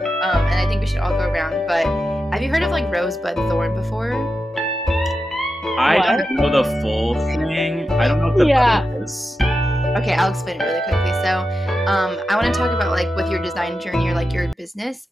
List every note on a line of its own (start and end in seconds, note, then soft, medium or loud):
0.00 0.32 D4 soft
0.00 0.33 F#4 soft
0.00 0.33 D5 soft
0.05 0.37 E5 medium
0.33 1.32 G1 medium
0.33 1.08 D4 medium
0.33 1.08 G4 medium
0.33 1.08 B4 medium
0.33 1.09 D5 medium
0.37 3.00 D5 medium
1.08 1.52 D4 soft
1.08 1.50 G4 medium
1.08 1.51 B4 medium
1.08 1.50 D5 medium
1.51 1.83 D4 soft
1.51 1.83 G4 soft
1.51 1.83 D5 medium
1.83 2.83 D2 medium
1.83 2.60 D4 medium
1.83 2.60 G4 medium
1.83 2.59 B4 medium
1.83 2.60 D5 medium
2.60 3.03 D4 medium
2.60 3.02 G4 medium
2.60 3.02 B4 medium
2.60 3.01 D5 medium
3.02 3.36 D4 soft
3.02 3.36 G4 soft
3.02 3.35 D5 soft
3.36 4.34 A1 medium
3.36 4.10 E4 medium
3.36 4.12 A4 medium
3.36 4.10 B4 medium
3.36 4.12 C#5 medium
4.11 4.54 E4 medium
4.11 4.54 A4 medium
4.11 4.53 B4 medium
4.11 4.53 C#5 medium
4.54 4.86 E4 soft
4.54 4.87 A4 soft
4.54 4.86 C#5 medium
4.54 4.89 A5 medium
4.86 5.85 E2 medium
4.86 5.61 E4 medium
4.86 5.63 A4 medium
4.86 5.61 B4 medium
4.86 5.62 C#5 medium
4.86 5.31 B5 medium
5.31 5.64 C#6 medium
5.63 6.37 E4 medium
5.63 6.37 A4 medium
5.63 6.37 B4 medium
5.63 6.38 C#5 medium
5.67 6.08 A5 medium
6.08 6.23 G5 medium
6.24 8.49 F#5 medium
6.37 7.36 D2 medium
6.37 7.14 D4 medium
6.37 7.14 F#4 medium
6.37 7.13 A4 medium
6.37 7.15 D5 medium
7.13 7.56 D4 medium
7.13 7.56 F#4 medium
7.13 7.56 A4 medium
7.13 7.56 D5 medium
7.57 7.89 D4 soft
7.57 7.89 F#4 medium
7.57 7.89 D5 medium
7.88 8.87 A1 medium
7.88 8.66 D4 medium
7.88 8.65 F#4 medium
7.88 8.65 A4 medium
7.88 8.64 D5 medium
8.65 9.41 D4 medium
8.65 9.41 F#4 medium
8.65 9.42 A4 medium
8.65 9.42 D5 medium
9.40 10.38 B1 loud
9.40 9.83 F#4 medium
9.40 9.83 A4 medium
9.40 9.83 B4 medium
9.40 9.83 D5 medium
9.40 10.12 F#5 medium
9.40 10.12 A5 medium
9.84 10.15 F#4 soft
9.84 10.15 A4 soft
9.84 10.16 D5 soft
10.16 10.58 F#4 medium
10.16 10.59 A4 medium
10.16 10.58 B4 medium
10.16 10.58 D5 medium
10.59 10.90 A4 soft
10.59 10.91 D5 soft
10.59 10.91 E5 medium
10.59 10.93 G5 loud
10.91 11.89 F#2 medium
10.91 11.66 F#4 medium
10.91 11.66 A4 medium
10.91 11.65 B4 medium
10.91 11.67 D5 medium
10.91 11.63 D5 medium
10.91 11.70 F#5 medium
11.65 12.41 F#4 medium
11.65 12.42 A4 medium
11.65 12.42 B4 medium
11.65 12.39 B4 medium
11.65 12.41 D5 medium
11.65 12.45 D5 medium
12.41 13.40 E2 loud
12.41 12.84 E4 medium
12.41 12.84 G4 medium
12.41 12.84 B4 medium
12.41 12.82 E5 medium
12.41 14.53 E5 medium
12.45 14.53 B4 medium
12.84 13.16 E4 soft
12.84 13.17 B4 soft
12.84 13.17 E5 medium
13.18 13.60 E4 medium
13.18 13.60 G4 medium
13.18 13.60 B4 medium
13.18 13.59 E5 medium
13.61 13.91 E4 soft
13.61 13.92 B4 soft
13.61 13.93 E5 medium
13.92 14.53 B1 medium
13.92 14.53 E4 medium
13.92 14.53 G4 medium
13.92 14.53 B4 loud
13.92 14.53 E5 loud